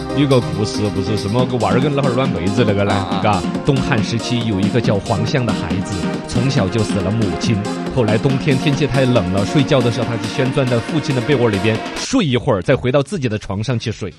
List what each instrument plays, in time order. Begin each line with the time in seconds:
Already playing: analog synth bass C2, analog synth pad C3 C4 D#4 G4
0.09 synth arpeggio sound C4, supersaw synth D#4 G4 C5 D#5, tambourine
0.20 supersaw synth G4
0.31 synth arpeggio sound C4, supersaw synth G4, tambourine
0.42 synth arpeggio sound D#3, supersaw synth C4 D#4 G4 C5, tambourine
0.52 synth arpeggio sound D#3, supersaw synth G4, tambourine
0.63 supersaw synth G4
0.74 supersaw synth A#3 D#4 G4 A#4, synth arpeggio sound C4, tambourine
0.85 supersaw synth G4, tambourine
0.96 synth arpeggio sound C4, supersaw synth G4, tambourine
1.06 synth arpeggio sound D#3, supersaw synth G3 C4 D#4 G4
1.17 synth arpeggio sound D#3, supersaw synth G4, tambourine
1.28 supersaw synth G4, tambourine
1.39 analog synth pad F3 C4 G4 G#4, synth arpeggio sound F3, supersaw synth C4 G4 G#4 C5, kick, snare, closed hi-hat, riser
1.50 analog synth bass F2, supersaw synth F4, closed hi-hat
1.60 analog synth bass F2, synth arpeggio sound G#3, supersaw synth F4, open hi-hat
1.71 supersaw synth C4 G4 G#4 C5, snare, closed hi-hat
1.82 synth arpeggio sound G#3, supersaw synth F4, kick, closed hi-hat
1.93 analog synth bass F2, synth arpeggio sound F3, supersaw synth F4, closed hi-hat
2.03 analog synth bass D#2, synth arpeggio sound F3, supersaw synth C4 G4 G#4 C5, snare, open hi-hat
2.14 analog synth bass F2, supersaw synth F4, closed hi-hat
2.25 synth arpeggio sound G#3, supersaw synth F4, kick, snare, closed hi-hat
2.36 analog synth bass F2, supersaw synth D#4 G#4 C5 D#5, closed hi-hat
2.47 analog synth bass F2, synth arpeggio sound G#3, supersaw synth F4, open hi-hat
2.57 analog synth bass F2, synth arpeggio sound F3, supersaw synth F4 G#4 C5 F5, snare, closed hi-hat
2.68 synth arpeggio sound F3, supersaw synth F4, kick, closed hi-hat
2.79 analog synth bass F2, supersaw synth F4, closed hi-hat
2.90 analog synth bass F2, synth arpeggio sound G#3, supersaw synth C4 C#4 F4 C5, open hi-hat
3.01 analog synth bass F2, supersaw synth F4, closed hi-hat
3.12 analog synth pad A#3 C#4 F4, synth arpeggio sound C#4, supersaw synth F4, kick, snare, closed hi-hat
3.22 analog synth bass A#1, synth arpeggio sound F3, supersaw synth C#4 F4 A#4 C#5, closed hi-hat
3.33 analog synth bass A#1, synth arpeggio sound F3, supersaw synth F4, open hi-hat
3.44 analog synth bass A#2, supersaw synth F4, snare
3.55 supersaw synth C4 C#4 F4 C5, synth arpeggio sound C#4, kick, closed hi-hat
3.65 analog synth bass A#1, supersaw synth F4, closed hi-hat
3.76 analog synth bass G#1, synth arpeggio sound C#4, supersaw synth F4, snare, open hi-hat
3.87 analog synth bass A#1, synth arpeggio sound F3, supersaw synth C#4 F4 A#4 C#5, closed hi-hat
3.98 synth arpeggio sound F3, supersaw synth F4, kick, snare, closed hi-hat
4.09 analog synth bass A#1, supersaw synth F4, closed hi-hat
4.19 analog synth bass A#1, synth arpeggio sound C#4, supersaw synth D#4 F4 A#4 D#5, open hi-hat
4.30 analog synth bass A#1, supersaw synth F4, closed hi-hat
4.41 synth arpeggio sound C#4, supersaw synth F4, kick, closed hi-hat
4.52 analog synth bass A#1, synth arpeggio sound F3, supersaw synth C#4 F4 A#4 C#5, closed hi-hat
4.63 analog synth bass A#1, synth arpeggio sound F3, supersaw synth F4, snare, open hi-hat
4.73 analog synth bass A#1, supersaw synth F4, closed hi-hat
4.84 analog synth pad D#3 D#4 G4 A#4, synth arpeggio sound A#3, supersaw synth D#4 G4 A#4 D#5, kick, snare, closed hi-hat
4.95 analog synth bass D#2, supersaw synth D#4, closed hi-hat
5.06 analog synth bass D#2, synth arpeggio sound A#3, supersaw synth D#4, open hi-hat
5.16 synth arpeggio sound D#3, supersaw synth D#4 G4 A#4 D#5, closed hi-hat
5.27 synth arpeggio sound D#3, supersaw synth D#4, kick, closed hi-hat
5.38 analog synth bass D#2, supersaw synth D#4, closed hi-hat
5.49 analog synth bass C#2, synth arpeggio sound A#3, supersaw synth D#4 G4 A#4 D#5, snare, open hi-hat
5.60 analog synth bass D#2, supersaw synth D#4, closed hi-hat
5.70 synth arpeggio sound A#3, supersaw synth D#4, kick, snare, closed hi-hat
5.81 analog synth bass D#2, synth arpeggio sound D#3, supersaw synth G4 A#4 D#5 G5, closed hi-hat
5.92 analog synth bass D#2, synth arpeggio sound D#3, supersaw synth D#4, open hi-hat
6.03 analog synth bass D#2, supersaw synth G4 A#4 D#5 G5, snare, closed hi-hat
6.14 synth arpeggio sound A#3, supersaw synth D#4, kick, closed hi-hat
6.24 analog synth bass D#2, supersaw synth D#4, closed hi-hat
6.35 analog synth bass D#2, synth arpeggio sound A#3, supersaw synth D#4 G#4 C5 D#5, snare, open hi-hat
6.46 analog synth bass D#2, synth arpeggio sound D#3, supersaw synth F4, closed hi-hat
6.57 synth arpeggio sound F3, analog synth pad F3 C4 G#4, supersaw synth F4, kick, snare, closed hi-hat
6.68 analog synth bass F2, supersaw synth F4 G#4 C5 F5, closed hi-hat
6.78 analog synth bass F2, synth arpeggio sound G#3, supersaw synth F4, open hi-hat
6.89 supersaw synth F4, snare
7.00 synth arpeggio sound G#3, supersaw synth D#4 G#4 C5 D#5, kick, closed hi-hat
7.11 analog synth bass F2, synth arpeggio sound F3, supersaw synth F4, closed hi-hat
7.22 analog synth bass D#2, synth arpeggio sound F3, supersaw synth F4, snare, open hi-hat
7.32 analog synth bass F2, supersaw synth F4 G#4 C5 F5, closed hi-hat
7.43 synth arpeggio sound G#3, supersaw synth F4, kick, snare, closed hi-hat
7.54 analog synth bass G2, supersaw synth F4, closed hi-hat
7.65 analog synth bass F2, synth arpeggio sound G#3, supersaw synth C4 G4 G#4 C5, open hi-hat
7.76 analog synth bass F2, synth arpeggio sound F3, supersaw synth F4
7.86 synth arpeggio sound F3, supersaw synth F4, kick, closed hi-hat
7.97 analog synth bass F2, supersaw synth A#3 F4 G4 A#4, closed hi-hat
8.08 analog synth bass F2, synth arpeggio sound G#3, supersaw synth F4, snare, open hi-hat
8.19 analog synth bass F2, supersaw synth F4, closed hi-hat
8.29 analog synth pad A#3 C#4 F4, synth arpeggio sound C#4, supersaw synth F4 A#4 C#5 F5, kick, snare, closed hi-hat, tambourine
8.40 analog synth bass A#1, synth arpeggio sound F3, supersaw synth A#4, closed hi-hat
8.51 analog synth bass A#1, synth arpeggio sound F3, supersaw synth A#4, snare, open hi-hat, tambourine
8.62 analog synth bass A#2, supersaw synth F4 A#4 C#5 F5, closed hi-hat, tambourine
8.73 synth arpeggio sound C#4, supersaw synth A#4, kick, snare, closed hi-hat, tambourine
8.83 analog synth bass A#1, supersaw synth A#4, closed hi-hat
8.94 analog synth bass G#1, synth arpeggio sound C#4, supersaw synth F4 A#4 C#5 F5, snare, open hi-hat, tambourine
9.05 analog synth bass A#1, synth arpeggio sound F3, supersaw synth A#4, closed hi-hat, tambourine
9.16 synth arpeggio sound C#4, supersaw synth F4 A#4 C#5 F5, kick, snare, closed hi-hat, tambourine
9.27 analog synth bass A#1, synth arpeggio sound F3, supersaw synth A#4, closed hi-hat
9.37 analog synth bass A#1, synth arpeggio sound F3, supersaw synth A#4, snare, open hi-hat, tambourine
9.48 analog synth bass A#1, supersaw synth F4 A#4 C#5 F5, closed hi-hat, tambourine
9.59 synth arpeggio sound C#4, supersaw synth A#4, kick, snare, closed hi-hat, tambourine
9.70 analog synth bass A#1, supersaw synth A#4, closed hi-hat
9.81 analog synth bass A#1, synth arpeggio sound C#4, supersaw synth F4 A#4 C#5 F5, snare, open hi-hat, tambourine
9.91 analog synth bass A#1, synth arpeggio sound F3, supersaw synth A#4, closed hi-hat, tambourine
10.02 synth arpeggio sound C#4, supersaw synth F4 A#4 C#5 F5, kick, snare, closed hi-hat, tambourine
10.13 analog synth bass A#1, synth arpeggio sound F3, supersaw synth A#4, closed hi-hat
10.24 analog synth bass A#1, synth arpeggio sound F3, supersaw synth A#4, snare, open hi-hat, tambourine
10.34 analog synth bass A#2, supersaw synth F4 A#4 C#5 F5, closed hi-hat, tambourine
10.45 synth arpeggio sound C#4, supersaw synth A#4, kick, snare, closed hi-hat, tambourine
10.56 analog synth bass A#1, supersaw synth A#4, closed hi-hat
10.67 analog synth bass G#1, synth arpeggio sound C#4, supersaw synth F4 A#4 C#5 F5, snare, open hi-hat, tambourine
10.78 analog synth bass A#1, synth arpeggio sound F3, supersaw synth A#4, closed hi-hat, tambourine
10.89 synth arpeggio sound C#4, supersaw synth F4 A#4 C#5 F5, kick, snare, closed hi-hat, tambourine
10.99 analog synth bass A#1, synth arpeggio sound F3, supersaw synth A#4, closed hi-hat
11.10 analog synth bass A#1, synth arpeggio sound F3, supersaw synth A#4, snare, open hi-hat, tambourine
11.21 analog synth bass A#1, supersaw synth F4 A#4 C#5 F5, closed hi-hat, tambourine
11.32 synth arpeggio sound C#4, supersaw synth A#4, kick, snare, closed hi-hat, tambourine
11.43 analog synth bass A#1, supersaw synth A#4, closed hi-hat
11.53 analog synth bass A#1, synth arpeggio sound C#4, supersaw synth F4 A#4 C#5 F5, snare, open hi-hat, tambourine
11.64 analog synth bass A#1, synth arpeggio sound F3, supersaw synth A#4, closed hi-hat, tambourine
11.75 analog synth pad C3 C4 D#4 G4, synth arpeggio sound C4, supersaw synth F4 A#4 C5 F5, kick, snare, closed hi-hat, tambourine
11.86 analog synth bass C2, synth arpeggio sound F3, supersaw synth A#4, snare, closed hi-hat
11.96 analog synth bass C2, synth arpeggio sound F3, supersaw synth A#4, snare, open hi-hat, tambourine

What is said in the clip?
有个故事，不是什么个娃儿跟老汉儿暖被子那个呢啊东汉时期有一个叫黄香的孩子，从小就死了母亲。后来冬天天气太冷了，睡觉的时候他就先钻到父亲的被窝里边睡一会儿，再回到自己的床上去睡。